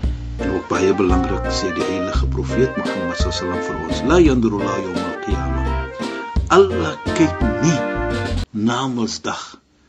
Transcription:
<<
  \new Staff \with { instrumentName = "Accordion" } { \time 3/4 \key bes \major \tempo 4 = 171 << { r4 \tuplet 3/2 { c''4 bes'8 } a'8 g'8 | \tuplet 3/2 { ges'4 bes'8 c''4 d''8 } ees''4 | r4 \tuplet 3/2 { c''4 d''8 } c''8. d''16 | ees''8 c''8 a'4 r4 |
r4 \tuplet 3/2 { c''4 bes'8 } a'8 g'8 | \tuplet 3/2 { g'4 a'8 bes'4 c''8 } bes'4 | r4 \tuplet 3/2 { c''4 bes'8 } a'8 g'8 | f'2~ f'8 r8 | } \\ { r2. | c'4. r4. | r2. | a'4. r4. |
r2. | e'4. r4. | r2 ees'4 | d'2~ d'8 r8 | } >> }
  \new Staff \with { instrumentName = "Steel-string acoustic guitar" } { \time 3/4 \key bes \major r4 <bes d' f' a'>8 r8 <bes d' f' a'>8 r8 | r4 <c' ees' ges' bes'>8 r8 <c' ees' ges' bes'>8 r8 | r4 <c' ees' g' bes'>8 r8 <c' ees' g' bes'>8 r8 | r4 <c' ees' f' a'>8 r8 <c' ees' f' a'>8 r8 |
r4 <bes d' f' a'>8 r8 <bes d' f' a'>8 r8 | r4 <bes c' e' g'>8 r8 <bes c' e' g'>8 r8 | r4 <f bes d' f'>8 r8 <a c' ees' f'>8 r8 | r4 <g bes d' f'>8 r8 <g bes d' f'>8 r8 | }
  \new Staff \with { instrumentName = "Upright bass" } { \clef bass \time 3/4 \key bes \major bes,,2 r4 | bes,,2 r4 | c,2 r4 | f,4. ees,8 d,8 c,8 |
bes,,2 r4 | c,2 r4 | f,2 f,4 | bes,,4. a,,8 g,,8 f,,8 | }
  \new DrumStaff \with { instrumentName = "Drums" } \drummode { \time 3/4 <hh bd>4 hh4 <hh sn>4 | <hh bd>4 hh4 <hh sn>4 | <hh bd>4 hh4 <hh sn>4 | <hh bd>4 hh4 <hh sn>4 |
<hh bd>4 hh4 <hh sn>4 | <hh bd>4 hh4 <hh sn>4 | <hh bd>4 hh4 <hh sn>4 | <hh bd>4 hh4 \tuplet 3/2 { sn8 sn8 sn8 } | }
>>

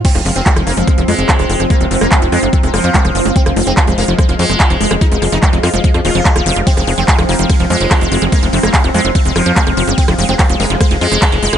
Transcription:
<<
  \new Staff \with { instrumentName = "Synth arpeggio sound" } { \clef bass \time 4/4 \key f \minor \tempo 4 = 145 f16 aes16 aes16 f16 aes16 aes16 f16 aes16 aes16 f16 aes16 aes16 f16 aes16 aes16 f16 | aes16 aes16 f16 aes16 aes16 f16 aes16 aes16 f16 aes16 aes16 f16 aes16 aes16 f16 aes16 | aes16 f16 aes16 aes16 f16 aes16 aes16 f16 aes16 aes16 f16 aes16 aes16 f16 aes16 aes16 | f16 aes16 aes16 f16 aes16 aes16 f16 aes16 aes16 f16 ees16 f16 f16 f16 ees16 f16 |
f16 aes16 aes16 f16 aes16 aes16 f16 aes16 aes16 f16 aes16 aes16 f16 aes16 aes16 f16 | aes16 aes16 f16 aes16 aes16 f16 aes16 aes16 f16 aes16 aes16 f16 aes16 aes16 f16 aes16 | aes16 f16 aes16 aes16 f16 aes16 aes16 f16 aes16 aes16 f16 aes16 aes16 f16 aes16 aes16 | }
  \new Staff \with { instrumentName = "Synth texture" } { \clef bass \time 4/4 \key f \minor <f c'>1~ | <f c'>1 | aes1~ | aes1 |
c'1~ | c'1 | aes1 | }
  \new Staff \with { instrumentName = "Sitar" } { \clef bass \time 4/4 \key f \minor c'16 f16 f16 c'16 f16 f16 bes16 f16 r16 f16 aes4~ aes16 r16 | bes16 c16 c16 bes16 c16 c16 aes16 c16 c16 c16 f4~ f16 r16 | c'16 f16 f16 c'16 f16 f16 bes16 f16 f16 f16 aes4~ aes16 r16 | ees'16 f16 f16 ees'16 f16 f16 f'16 f16 f16 f16 f'4~ f'16 r16 |
c'16 f16 f16 c'16 f16 f16 bes16 f16 f16 f16 aes4~ aes16 r16 | bes16 c16 c16 bes16 c16 c16 aes16 c16 c16 c16 f4~ f16 r16 | c'16 f16 f16 c'16 f16 f16 bes16 f16 f16 f16 aes4~ aes16 r16 | }
  \new Staff \with { instrumentName = "Analog synth bass" } { \clef bass \time 4/4 \key f \minor r16 f,,16 f,,16 f,,16 r16 f,,16 f,,16 f,,16 r16 f,,16 f,16 f,,16 r16 f,,16 f,,16 f,,16 | r16 f,,16 f,,16 f,,16 r16 f,,16 f,16 f,,16 r16 f,,16 f,,16 f,16 r16 f,,16 f,,16 ges,,16 | r16 f,,16 f,,16 f,,16 r16 f,,16 f,,16 f,,16 r16 f,,16 f,16 f,,16 r16 f,,16 f,,16 f,,16 | r16 f,,16 f,,16 f,,16 r16 f,,16 f,16 f,,16 r16 f,16 ees,,16 f,,16 r16 ees,,16 f,,16 f,,16 |
r16 f,,16 f,,16 f,,16 r16 f,,16 f,,16 f,,16 r16 f,,16 f,16 f,,16 r16 f,,16 f,,16 f,,16 | r16 f,,16 f,,16 f,,16 r16 f,,16 f,16 f,,16 r16 f,,16 f,,16 f,16 r16 f,,16 f,,16 ges,,16 | r16 f,,16 f,,16 f,,16 r16 f,,16 f,,16 f,,16 r16 f,,16 f,16 f,,16 r16 f,,16 f,,16 f,,16 | }
  \new DrumStaff \with { instrumentName = "Drums" } \drummode { \time 4/4 <cymc hh bd>16 <hh ss>16 hho16 hh16 <hc hh bd>16 <hh ss>16 hho16 hh16 <hh bd ss>16 hh16 hho16 hh16 <hc hh bd ss>16 hh16 hho16 <hh ss>16 | <hh bd>16 hh16 hho16 <hh ss>16 <hc hh bd>16 hh16 <hho ss>16 hh16 <hh bd>16 hh16 <hho ss>16 hh16 <hc hh bd>16 <hh ss>16 hho16 hh16 | <hh bd>16 <hh ss>16 hho16 hh16 <hc hh bd ss>16 hh16 hho16 hh16 <hh bd ss>16 hh16 hho16 <hh ss>16 <hc hh bd>16 hh16 hho16 ss16 | <hh bd>16 hh16 <hho ss>16 hh16 <hc hh bd>16 hh16 <hho ss>16 hh16 <hh bd>16 <hh ss>16 hho16 hh16 <hc hh bd>16 <hh ss>16 hho16 hh16 |
<hh bd cymr>16 <hh ss>16 hho16 hh16 <hc hh bd cymr>16 <hh ss>16 hho8 <hh bd cymr ss>16 hh16 hho8 <hc hh bd cymr ss>16 hh16 hho16 <hh ss>16 | <hh bd cymr>16 hh16 hho16 <hh ss>16 <hc hh bd cymr>16 hh16 <hho ss>16 hh16 <hh bd cymr>16 hh16 <hho ss>16 hh16 <hc hh bd cymr>16 <hh ss>16 hho16 hh16 | <hh bd cymr>16 <hh ss>16 hho16 hh16 <hc hh bd cymr ss>16 hh16 hho16 hh16 <hh bd cymr ss>16 hh16 hho16 <hh ss>16 <hc hh bd cymr>16 hh16 hho16 <hh ss>16 | }
>>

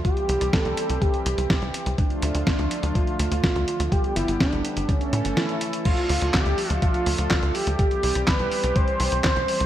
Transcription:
<<
  \new Staff \with { instrumentName = "Analog synth lead" } { \time 4/4 \key d \dorian \tempo 4 = 124 g'4 a'4 g'4. r8 | d'2 f'2 | g'8 e'8 d'4 cis'4 e'4 | f'4 g'4 f'4. g'8~ |
g'4 b'4 c''4 c''4 | }
  \new Staff \with { instrumentName = "Analog synth pad" } { \time 4/4 \key d \dorian << { <g c' g'>1 | <f a f'>1 | <g b g'>2 <a cis' a'>2 | <a d' a'>1 |
<g c' g'>1 | } \\ { e1 | d1~ | d2 e2 | f1 |
e1 | } >> }
  \new Staff \with { instrumentName = "Analog synth bass" } { \clef bass \time 4/4 \key d \dorian r8 c,16 c,16 r16 c,16 r16 c,16 r8 c,16 c,16 r16 c,16 r16 c,16 | r8 d,16 d,16 r16 d,16 r16 d,16 r8 d,16 d,16 r16 d,16 r16 d,16 | r8 g,,16 g,,16 r16 g,,16 r16 g,,16 r8 a,16 g,,16 r4 | r8 d,16 d,16 r16 d,16 r16 d,16 r8 d,16 d,16 r16 d,16 r16 d,16 |
r8 c,16 c,16 r16 c,16 r16 c,16 r8 c,16 c,16 r16 c,16 r16 c,16 | }
  \new DrumStaff \with { instrumentName = "Drums" } \drummode { \time 4/4 <hh bd>16 hh16 hh16 hh16 <hh bd sn>16 hh16 hh16 hh16 <hh bd>16 hh16 hh16 hh16 <hh bd sn>16 hh16 hh16 hh16 | <hh bd>16 hh16 hh16 hh16 <hh bd sn>16 hh16 hh16 hh16 <hh bd>16 hh16 hh16 hh16 <hh bd sn>16 hh16 hh16 hh16 | <hh bd>16 hh16 hh16 hh16 <hh bd sn>16 hh16 hh16 hh16 <hh bd>16 hh16 hh16 hh16 <hh sn>16 hh16 hh16 hh16 | <cymc hh bd>16 hh16 hho16 hh16 <hc hh bd sn>16 hh16 hho16 hh16 <hh bd>16 hh16 hho16 hh16 <hc hh bd sn>16 hh16 hho16 hh16 |
<hh bd>16 hh16 hho16 hh16 <hc hh bd sn>16 hh16 hho16 hh16 <hh bd>16 hh16 hho16 hh16 <hc hh bd sn>16 hh16 hho16 hh16 | }
>>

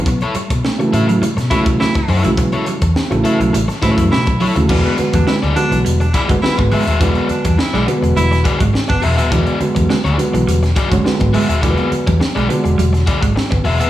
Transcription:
<<
  \new Staff \with { instrumentName = "Overdriven electric guitar" } { \time 4/4 \key e \mixolydian \tempo 4 = 104 r16 <e' a' cis''>16 r4 <e' a' e''>16 r8. <e' a' cis''>16 r8. <e' a' cis''>16 r16 | r16 <e' a' cis''>16 r4 <e' a' e''>16 r8. <e' a' cis''>16 r8. <e' a' cis''>16 r16 | <fis' gis' d''>8 r8. <fis' gis' d''>16 r4 <fis' gis' d''>16 r8. <fis' gis' e''>16 <fis' gis' e''>16 | <fis' gis' d''>8 r8. <fis' gis' d''>16 r4 <fis' gis' d''>16 r8. <fis' gis' e''>16 <fis' gis' e''>16 |
<fis' gis' d''>8 r8. <fis' gis' d''>16 r4 <fis' gis' d''>16 r8. <fis' gis' e''>16 <fis' gis' e''>16 | <fis' gis' d''>8 r8. <fis' gis' d''>16 r4 <fis' gis' d''>16 r8. <fis' gis' e''>16 <fis' gis' e''>16 | }
  \new Staff \with { instrumentName = "Baritone saxophone" } { \time 4/4 \key e \mixolydian r2 r8 e'16 r16 e'8. r16 | r2 r8 e'16 r16 e'8. r16 | r16 b16 r16 d'16 e'16 r16 d'8 r16 d'16 e'16 r16 e'8 r8 | r8 d'16 d'16 e'8 r8 e'8 r8. d'8 r16 |
r1 | r1 | }
  \new Staff \with { instrumentName = "Clean electric guitar" } { \clef bass \time 4/4 \key e \mixolydian b16 r16 g16 r16 a16 r8 fis16 g16 r8 g16 a16 r8 a16 | b16 r16 g16 r8 a16 r16 fis16 g16 r8 g16 r8 fis16 r16 | e16 r8 g16 gis16 r8 e16 g16 r8 gis16 r8 gis16 r16 | e16 r8 g16 r16 gis16 b16 r16 g16 r8 gis16 r16 b16 r16 b16 |
e16 r8 g16 gis16 r8 e16 g16 r8 gis16 r8 gis16 r16 | e16 r8 g16 r16 gis16 b16 r16 g16 r8 gis16 r16 b16 r16 b16 | }
  \new Staff \with { instrumentName = "Upright piano" } { \clef bass \time 4/4 \key e \mixolydian r4 r16 <cis e fis a>8. r8 <cis e fis a>8. r8 <cis e fis gis>16~ | <cis e fis gis>8. r8 <cis e fis a>8. r8 <cis e fis a>8. r8 <cis e fis a>16 | <d fis gis b>16 r16 <d fis gis b>8 r8 <d fis gis b>8. r8 <d fis gis b>16 <d fis gis b>8 r8 | <d fis gis b>4 r8 <d fis gis b>4~ <d fis gis b>16 r4 r16 |
<d fis gis b>16 r16 <d fis gis b>8 r8 <d fis gis b>8. r8 <d fis gis cis'>16 <d fis gis b>8 r8 | <d fis gis ais b>4 r8 <d fis gis d'>4~ <d fis gis d'>16 r4 r16 | }
  \new Staff \with { instrumentName = "Fingered electric bass" } { \clef bass \time 4/4 \key e \mixolydian b,,16 r8 b,16 r8 a,8 r16 b,16 r16 b,,16 r8 fis,16 ais,,16 | b,,16 r8 e,16 r16 a,,16 r16 b,,16 a,,16 r16 a,16 fis,16 b,16 b,,16 r16 dis,16 | e,,16 r8 e,16 r16 d,16 r16 b,,16 e,,8 r16 g,,16 r16 gis,,16 r16 dis,,16 | e,,16 r8 e,16 r16 b,,16 r16 e,,16 e,,8 r16 gis,,16 r16 g,,16 e,,16 dis,,16 |
e,,16 r8 e,16 r16 d,16 r16 b,,16 e,,8 r16 g,,16 r16 gis,,16 r16 dis,,16 | e,,16 r8 e,16 r16 b,,16 r16 e,,16 e,,8 r16 gis,,16 r16 g,,16 e,,16 dis,,16 | }
  \new DrumStaff \with { instrumentName = "Drums" } \drummode { \time 4/4 <hh bd>16 hh16 hh16 <hh bd>16 sn16 hh16 hh16 hh16 hh16 <hh sn>16 <hh bd>16 <hh bd>16 sn16 <hh bd>16 hho16 hh16 | <hh bd>16 hh16 hh16 <hh bd>16 sn16 hh16 hh16 hh16 hh16 <hh sn>16 <hh bd>16 <hh bd>16 sn16 <hh bd>16 hho16 hh16 | <cymc bd>16 hh16 hh16 <hh bd>16 sn16 hh16 hh16 hh16 hh16 hh16 <hh bd>16 <hh bd>16 sn16 <hh bd>16 hho16 hh16 | <hh bd>16 hh16 hh16 <hh bd>16 sn16 hh16 hh16 hh16 hh16 <hh sn>16 <hh bd>16 <hh bd>16 sn16 <hh bd>16 hho16 hh16 |
<hh bd>16 hh16 hh16 <hh bd>16 sn16 hh16 hh16 hh16 hh16 <hh sn>16 <hh bd>16 <hh bd>16 sn16 <hh bd>16 hho16 hh16 | <hh bd>16 hh16 hh16 <hh bd>16 sn16 hh16 hh16 hh16 hh16 <hh sn>16 <hh bd>16 <hh bd>16 sn16 <hh bd>16 hho16 hh16 | }
>>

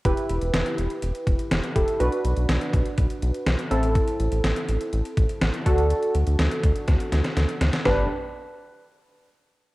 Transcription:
<<
  \new Staff \with { instrumentName = "Synth keys" } { \time 4/4 \key g \major \tempo 4 = 123 <e' g' b'>2.~ <e' g' b'>8 <e' g' a'>8 | <d' fis' b'>2.~ <d' fis' b'>8 <c' e' a'>8~ | <c' e' a'>2.~ <c' e' a'>8 <d' fis' a'>8~ | <d' fis' a'>2.~ <d' fis' a'>8 r8 |
<d' g' b'>8 r2. r8 | }
  \new Staff \with { instrumentName = "Analog synth bass" } { \clef bass \time 4/4 \key g \major e,,16 r16 e,,16 e,,16 e,,16 r16 e,,16 r16 e,,16 r16 e,,16 r16 e,,16 r16 e,,16 r16 | b,,16 r16 b,,16 b,,16 b,,16 r16 b,,16 r16 b,,16 r16 b,,16 r16 b,,16 r16 a,,8~ | a,,16 r16 a,,16 a,,16 a,,16 r16 a,,16 r16 a,,16 r16 a,,16 r16 a,,16 r16 d,8~ | d,16 r16 d,16 d,16 d,16 r16 d,16 r16 d,16 r16 d,16 r16 d,16 r16 d,16 r16 |
g,,8 r2. r8 | }
  \new DrumStaff \with { instrumentName = "Drums" } \drummode { \time 4/4 <hh bd>16 hh16 hh16 hh16 <hh sn>16 hh16 hh16 hh16 hh16 hh16 <hh bd>16 hh16 <hh sn>16 hh16 <hh bd>16 hh16 | hh16 hh16 hh16 hh16 <hh sn>16 hh16 <hh bd>16 hh16 <hh bd>16 hh16 hh16 hh16 <hh sn>16 hh16 hh16 hh16 | <hh bd>16 hh16 hh16 hh16 <hh sn>16 hh16 hh16 hh16 hh16 hh16 <hh bd>16 hh16 <hh sn>16 hh16 <hh bd>16 hh16 | hh16 hh16 hh16 hh16 <hh sn>16 hh16 <hh bd>16 hh16 <hh bd sn>16 hh16 <hh sn>16 <hh sn>16 <hh sn>16 hh16 <hh sn>16 <hh sn>16 |
<sn tomfh>4 r4 r4 r4 | }
>>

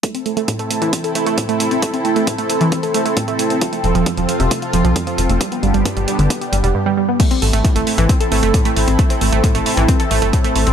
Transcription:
<<
  \new Staff \with { instrumentName = "Analog synth pad" } { \time 4/4 \key a \minor \tempo 4 = 134 << { <c' a'>1~ | <c' a'>1~ | <c' a'>1 | <b g'>2. r4 |
<c' a'>1~ | <c' a'>1 | } \\ { e'1~ | e'1 | f'1 | d'2. r4 |
e'1~ | e'1 | } >> }
  \new Staff \with { instrumentName = "Synth pluck" } { \time 4/4 \key a \minor a16 c'16 a16 a16 a,16 a16 a16 e16 c'16 a'16 a16 a16 a,16 a16 a16 c'16 | a16 c'16 a16 a16 a,16 a16 a16 e16 c'16 a'16 a16 a16 a,16 a16 a16 c'16 | f16 a16 f16 f16 f,16 f16 f16 c16 a16 f'16 f16 f16 f,16 f16 f16 a16 | g16 b16 g16 g16 g,16 g16 g16 d16 b16 g'16 g16 g16 g,16 g16 g16 b16 |
a16 c'16 a16 a16 a,16 a16 a16 e16 c'16 a'16 a16 a16 a,16 a16 a16 c'16 | a16 c'16 a16 a16 a,16 a16 a16 e16 c'16 a'16 a16 a16 a,16 a16 a16 c'16 | }
  \new Staff \with { instrumentName = "Analog synth bass" } { \clef bass \time 4/4 \key a \minor r1 | r1 | r8 f,,16 f,,16 r16 f,,16 r16 f,,16 r8 f,,16 c,16 r8 f,,16 f,,16 | r8 g,,16 g,,16 r16 g,,16 r16 g,,16 r8 g,,16 f,,16 r4 |
r8 a,,16 a,,16 r16 a,,16 r16 a,,16 r8 a,,16 g,,16 r8 a,,16 a,,16 | r8 a,,16 a,,16 r16 a,,16 r16 a,,16 r8 a,,16 g,,16 r8 a,,16 a,,16 | }
  \new DrumStaff \with { instrumentName = "Drums" } \drummode { \time 4/4 <hh bd>16 hh16 hh16 hh16 <hh bd>16 hh16 hh16 hh16 <hh bd>16 hh16 hh16 hh16 <hh bd>16 hh16 hh16 hh16 | <hh bd>16 hh16 hh16 hh16 <hh bd>16 hh16 hh16 hh16 <hh bd>16 hh16 hh16 hh16 <hh bd>16 hh16 hh16 hh16 | <hh bd>16 hh16 hh16 hh16 <hh bd>16 hh16 hh16 hh16 <hh bd>16 hh16 hh16 hh16 <hh bd>16 hh16 hh16 hh16 | <hh bd>16 hh16 hh16 hh16 <hh bd>16 hh16 hh16 hh16 <hh bd>16 hh16 hh16 hh16 r4 |
<cymc hh bd>16 hh16 hho16 hh16 <hh bd>16 hh16 hho16 hh16 <hh bd>16 hh16 hho16 hh16 <hh bd>16 hh16 hho16 hh16 | <hh bd>16 hh16 hho16 hh16 <hh bd>16 hh16 hho16 hh16 <hh bd>16 hh16 hho16 hh16 <hh bd>16 hh16 hho16 hh16 | }
>>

